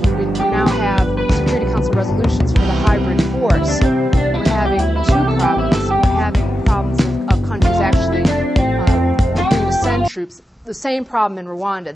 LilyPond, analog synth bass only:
\new Staff \with { instrumentName = "Analog synth bass" } { \clef bass \time 4/4 \key c \major \tempo 4 = 95 g,,8. b,,16 a,,8 g,,8 d,8 b,,8 r16 g,,16 a,,16 b,,16 | c,8 c,4 d,8 c8 c,8 c,8 d,8 | c,8. a,,16 g,,8 e,,8 g,,8 c,4 g,,8 | f,,8 f,,4 a,,8 f,8 f,,8 f,,8 g,,8 | }